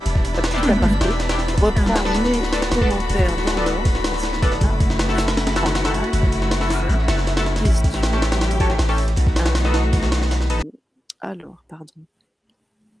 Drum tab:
RD |x-x-x-x---x-xx-x|x-x-x-x-x-xxx-xx|x-x-x-x-x-x-x-x-|x-x-x-xxxxxxxxxx|
HH |x-x-x-xxx-o-x-x-|x-x-x-xxx-x-x-x-|x-x-x---x-xxx-xx|x-x-x-xxx-x-x-x-|
SD |-o-oooo--ooooooo|---ooooo-oooo--o|-o-oooo-oooooooo|---ooooooooooo-o|
BD |-o--------------|o-o----------o--|-o------o-----o-|o-o-------------|

RD |x-x-x-x---x-xx-x|x-x-x-xxxxx-x-xx|x-xxx-x-x-x-x-x-|
HH |x-x-x-xxx-o-x-x-|x-x-x-xxx-x-x-x-|x-x-x-xxxxo-x-xx|
SD |-o-oooo--ooooooo|---oooooo--ooo-o|-oooooo-oooooo--|
BD |-o--------------|o-o-------o-----|-o------o-------|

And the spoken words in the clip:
la petite aparté. Je reprends mes commentaires dans l'ordre parce qu'on en a pas mal, comme je le disais. Une question, ouais, ouais. alors, pardon.